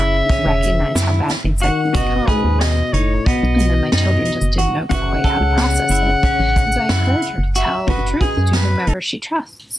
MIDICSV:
0, 0, Header, 1, 7, 480
1, 0, Start_track
1, 0, Tempo, 660066
1, 1411, Time_signature, 9, 3, 24, 8
1, 6499, End_track
2, 0, Start_track
2, 0, Title_t, "Soprano saxophone"
2, 0, Program_c, 0, 64
2, 0, Note_on_c, 0, 76, 118
2, 969, Note_off_c, 0, 76, 0
2, 1177, Note_on_c, 0, 78, 90
2, 1416, Note_on_c, 0, 75, 93
2, 1427, Note_off_c, 0, 78, 0
2, 1645, Note_on_c, 0, 71, 85
2, 1656, Note_off_c, 0, 75, 0
2, 1889, Note_on_c, 0, 75, 83
2, 1900, Note_off_c, 0, 71, 0
2, 2130, Note_on_c, 0, 73, 75
2, 2141, Note_off_c, 0, 75, 0
2, 2366, Note_on_c, 0, 75, 87
2, 2377, Note_off_c, 0, 73, 0
2, 2848, Note_off_c, 0, 75, 0
2, 2862, Note_on_c, 0, 75, 68
2, 3307, Note_off_c, 0, 75, 0
2, 3563, Note_on_c, 0, 78, 127
2, 5457, Note_off_c, 0, 78, 0
2, 5506, Note_on_c, 0, 76, 81
2, 5721, Note_off_c, 0, 76, 0
2, 5740, Note_on_c, 0, 71, 85
2, 5958, Note_off_c, 0, 71, 0
2, 5975, Note_on_c, 0, 68, 72
2, 6219, Note_on_c, 0, 71, 86
2, 6230, Note_off_c, 0, 68, 0
2, 6463, Note_on_c, 0, 69, 73
2, 6473, Note_off_c, 0, 71, 0
2, 6499, Note_off_c, 0, 69, 0
2, 6499, End_track
3, 0, Start_track
3, 0, Title_t, "Hollow-body jazz guitar"
3, 0, Program_c, 1, 26
3, 0, Note_on_c, 1, 71, 55
3, 0, Note_on_c, 1, 76, 65
3, 1384, Note_off_c, 1, 71, 0
3, 1386, Note_off_c, 1, 76, 0
3, 1403, Note_on_c, 1, 61, 57
3, 1407, Note_on_c, 1, 66, 62
3, 1411, Note_on_c, 1, 71, 57
3, 1415, Note_on_c, 1, 75, 70
3, 3537, Note_off_c, 1, 61, 0
3, 3539, Note_off_c, 1, 66, 0
3, 3540, Note_off_c, 1, 71, 0
3, 3543, Note_off_c, 1, 75, 0
3, 3561, Note_on_c, 1, 61, 64
3, 3566, Note_on_c, 1, 66, 50
3, 3571, Note_on_c, 1, 71, 54
3, 3573, Note_on_c, 1, 76, 64
3, 5696, Note_off_c, 1, 61, 0
3, 5698, Note_off_c, 1, 66, 0
3, 5701, Note_off_c, 1, 71, 0
3, 5702, Note_off_c, 1, 76, 0
3, 5723, Note_on_c, 1, 61, 55
3, 5729, Note_on_c, 1, 66, 50
3, 5733, Note_on_c, 1, 71, 50
3, 5735, Note_on_c, 1, 75, 54
3, 6499, Note_off_c, 1, 61, 0
3, 6499, Note_off_c, 1, 66, 0
3, 6499, Note_off_c, 1, 71, 0
3, 6499, Note_off_c, 1, 75, 0
3, 6499, End_track
4, 0, Start_track
4, 0, Title_t, "Clean electric guitar"
4, 0, Program_c, 2, 27
4, 0, Note_on_c, 2, 64, 67
4, 116, Note_off_c, 2, 64, 0
4, 220, Note_on_c, 2, 61, 78
4, 496, Note_off_c, 2, 61, 0
4, 694, Note_on_c, 2, 64, 71
4, 972, Note_off_c, 2, 64, 0
4, 1174, Note_on_c, 2, 66, 65
4, 1312, Note_off_c, 2, 66, 0
4, 1411, Note_on_c, 2, 66, 89
4, 1550, Note_off_c, 2, 66, 0
4, 1657, Note_on_c, 2, 68, 72
4, 1934, Note_off_c, 2, 68, 0
4, 2134, Note_on_c, 2, 63, 64
4, 2272, Note_off_c, 2, 63, 0
4, 2374, Note_on_c, 2, 59, 85
4, 2651, Note_off_c, 2, 59, 0
4, 2856, Note_on_c, 2, 63, 78
4, 3133, Note_off_c, 2, 63, 0
4, 3331, Note_on_c, 2, 66, 72
4, 3470, Note_off_c, 2, 66, 0
4, 3571, Note_on_c, 2, 66, 80
4, 3710, Note_off_c, 2, 66, 0
4, 3813, Note_on_c, 2, 69, 74
4, 4090, Note_off_c, 2, 69, 0
4, 4299, Note_on_c, 2, 64, 61
4, 4436, Note_off_c, 2, 64, 0
4, 4537, Note_on_c, 2, 61, 76
4, 4813, Note_off_c, 2, 61, 0
4, 5013, Note_on_c, 2, 64, 68
4, 5290, Note_off_c, 2, 64, 0
4, 5495, Note_on_c, 2, 66, 74
4, 5633, Note_off_c, 2, 66, 0
4, 5733, Note_on_c, 2, 66, 72
4, 5871, Note_off_c, 2, 66, 0
4, 5969, Note_on_c, 2, 68, 64
4, 6248, Note_off_c, 2, 68, 0
4, 6452, Note_on_c, 2, 63, 65
4, 6499, Note_off_c, 2, 63, 0
4, 6499, End_track
5, 0, Start_track
5, 0, Title_t, "Trombone"
5, 0, Program_c, 3, 57
5, 0, Note_on_c, 3, 49, 76
5, 978, Note_off_c, 3, 49, 0
5, 1184, Note_on_c, 3, 51, 78
5, 1430, Note_on_c, 3, 47, 78
5, 1441, Note_off_c, 3, 51, 0
5, 1667, Note_on_c, 3, 44, 69
5, 1677, Note_off_c, 3, 47, 0
5, 1904, Note_on_c, 3, 47, 63
5, 1915, Note_off_c, 3, 44, 0
5, 2146, Note_on_c, 3, 45, 64
5, 2157, Note_off_c, 3, 47, 0
5, 2383, Note_on_c, 3, 47, 79
5, 2394, Note_off_c, 3, 45, 0
5, 2856, Note_off_c, 3, 47, 0
5, 2860, Note_on_c, 3, 47, 64
5, 3306, Note_off_c, 3, 47, 0
5, 3569, Note_on_c, 3, 49, 91
5, 5460, Note_off_c, 3, 49, 0
5, 6499, End_track
6, 0, Start_track
6, 0, Title_t, "FM bass"
6, 0, Program_c, 4, 39
6, 0, Note_on_c, 4, 30, 102
6, 160, Note_off_c, 4, 30, 0
6, 330, Note_on_c, 4, 28, 93
6, 609, Note_off_c, 4, 28, 0
6, 692, Note_on_c, 4, 42, 97
6, 877, Note_off_c, 4, 42, 0
6, 1049, Note_on_c, 4, 30, 82
6, 1236, Note_off_c, 4, 30, 0
6, 1417, Note_on_c, 4, 30, 101
6, 1601, Note_off_c, 4, 30, 0
6, 1775, Note_on_c, 4, 39, 80
6, 2052, Note_off_c, 4, 39, 0
6, 2131, Note_on_c, 4, 30, 92
6, 2317, Note_off_c, 4, 30, 0
6, 2493, Note_on_c, 4, 35, 109
6, 2771, Note_off_c, 4, 35, 0
6, 2854, Note_on_c, 4, 42, 87
6, 3039, Note_off_c, 4, 42, 0
6, 3210, Note_on_c, 4, 30, 81
6, 3396, Note_off_c, 4, 30, 0
6, 3570, Note_on_c, 4, 30, 94
6, 3756, Note_off_c, 4, 30, 0
6, 3930, Note_on_c, 4, 37, 84
6, 4209, Note_off_c, 4, 37, 0
6, 4286, Note_on_c, 4, 30, 98
6, 4473, Note_off_c, 4, 30, 0
6, 4649, Note_on_c, 4, 33, 93
6, 4928, Note_off_c, 4, 33, 0
6, 5012, Note_on_c, 4, 42, 88
6, 5197, Note_off_c, 4, 42, 0
6, 5366, Note_on_c, 4, 30, 78
6, 5553, Note_off_c, 4, 30, 0
6, 5728, Note_on_c, 4, 30, 93
6, 5915, Note_off_c, 4, 30, 0
6, 6088, Note_on_c, 4, 42, 77
6, 6368, Note_off_c, 4, 42, 0
6, 6451, Note_on_c, 4, 30, 98
6, 6499, Note_off_c, 4, 30, 0
6, 6499, End_track
7, 0, Start_track
7, 0, Title_t, "Drums"
7, 213, Note_on_c, 9, 42, 68
7, 214, Note_on_c, 9, 36, 91
7, 286, Note_off_c, 9, 42, 0
7, 287, Note_off_c, 9, 36, 0
7, 457, Note_on_c, 9, 42, 50
7, 460, Note_on_c, 9, 82, 50
7, 530, Note_off_c, 9, 42, 0
7, 533, Note_off_c, 9, 82, 0
7, 696, Note_on_c, 9, 38, 127
7, 696, Note_on_c, 9, 42, 89
7, 769, Note_off_c, 9, 38, 0
7, 769, Note_off_c, 9, 42, 0
7, 934, Note_on_c, 9, 82, 18
7, 941, Note_on_c, 9, 38, 31
7, 941, Note_on_c, 9, 42, 57
7, 1007, Note_off_c, 9, 82, 0
7, 1013, Note_off_c, 9, 38, 0
7, 1013, Note_off_c, 9, 42, 0
7, 1183, Note_on_c, 9, 42, 55
7, 1256, Note_off_c, 9, 42, 0
7, 1416, Note_on_c, 9, 36, 109
7, 1418, Note_on_c, 9, 82, 48
7, 1421, Note_on_c, 9, 42, 73
7, 1488, Note_off_c, 9, 36, 0
7, 1490, Note_off_c, 9, 82, 0
7, 1494, Note_off_c, 9, 42, 0
7, 1655, Note_on_c, 9, 36, 70
7, 1660, Note_on_c, 9, 42, 59
7, 1728, Note_off_c, 9, 36, 0
7, 1732, Note_off_c, 9, 42, 0
7, 1897, Note_on_c, 9, 38, 102
7, 1897, Note_on_c, 9, 42, 76
7, 1969, Note_off_c, 9, 38, 0
7, 1969, Note_off_c, 9, 42, 0
7, 2135, Note_on_c, 9, 42, 58
7, 2208, Note_off_c, 9, 42, 0
7, 2373, Note_on_c, 9, 36, 93
7, 2380, Note_on_c, 9, 42, 77
7, 2446, Note_off_c, 9, 36, 0
7, 2452, Note_off_c, 9, 42, 0
7, 2613, Note_on_c, 9, 82, 44
7, 2617, Note_on_c, 9, 42, 58
7, 2686, Note_off_c, 9, 82, 0
7, 2690, Note_off_c, 9, 42, 0
7, 2851, Note_on_c, 9, 38, 122
7, 2851, Note_on_c, 9, 42, 94
7, 2924, Note_off_c, 9, 38, 0
7, 2924, Note_off_c, 9, 42, 0
7, 3091, Note_on_c, 9, 42, 61
7, 3095, Note_on_c, 9, 82, 15
7, 3164, Note_off_c, 9, 42, 0
7, 3168, Note_off_c, 9, 82, 0
7, 3333, Note_on_c, 9, 42, 58
7, 3406, Note_off_c, 9, 42, 0
7, 3571, Note_on_c, 9, 36, 98
7, 3572, Note_on_c, 9, 42, 75
7, 3573, Note_on_c, 9, 82, 47
7, 3644, Note_off_c, 9, 36, 0
7, 3645, Note_off_c, 9, 42, 0
7, 3645, Note_off_c, 9, 82, 0
7, 3811, Note_on_c, 9, 36, 69
7, 3814, Note_on_c, 9, 42, 55
7, 3884, Note_off_c, 9, 36, 0
7, 3887, Note_off_c, 9, 42, 0
7, 4054, Note_on_c, 9, 38, 97
7, 4054, Note_on_c, 9, 42, 71
7, 4127, Note_off_c, 9, 38, 0
7, 4127, Note_off_c, 9, 42, 0
7, 4298, Note_on_c, 9, 42, 46
7, 4370, Note_off_c, 9, 42, 0
7, 4531, Note_on_c, 9, 36, 86
7, 4531, Note_on_c, 9, 42, 67
7, 4603, Note_off_c, 9, 42, 0
7, 4604, Note_off_c, 9, 36, 0
7, 4771, Note_on_c, 9, 36, 74
7, 4772, Note_on_c, 9, 42, 51
7, 4777, Note_on_c, 9, 82, 39
7, 4844, Note_off_c, 9, 36, 0
7, 4845, Note_off_c, 9, 42, 0
7, 4850, Note_off_c, 9, 82, 0
7, 5011, Note_on_c, 9, 38, 117
7, 5011, Note_on_c, 9, 42, 90
7, 5084, Note_off_c, 9, 38, 0
7, 5084, Note_off_c, 9, 42, 0
7, 5248, Note_on_c, 9, 42, 56
7, 5257, Note_on_c, 9, 82, 16
7, 5321, Note_off_c, 9, 42, 0
7, 5330, Note_off_c, 9, 82, 0
7, 5492, Note_on_c, 9, 42, 51
7, 5565, Note_off_c, 9, 42, 0
7, 5727, Note_on_c, 9, 42, 64
7, 5729, Note_on_c, 9, 36, 89
7, 5800, Note_off_c, 9, 42, 0
7, 5802, Note_off_c, 9, 36, 0
7, 5967, Note_on_c, 9, 42, 51
7, 5968, Note_on_c, 9, 36, 60
7, 6040, Note_off_c, 9, 42, 0
7, 6041, Note_off_c, 9, 36, 0
7, 6204, Note_on_c, 9, 38, 89
7, 6204, Note_on_c, 9, 42, 65
7, 6277, Note_off_c, 9, 38, 0
7, 6277, Note_off_c, 9, 42, 0
7, 6449, Note_on_c, 9, 42, 53
7, 6499, Note_off_c, 9, 42, 0
7, 6499, End_track
0, 0, End_of_file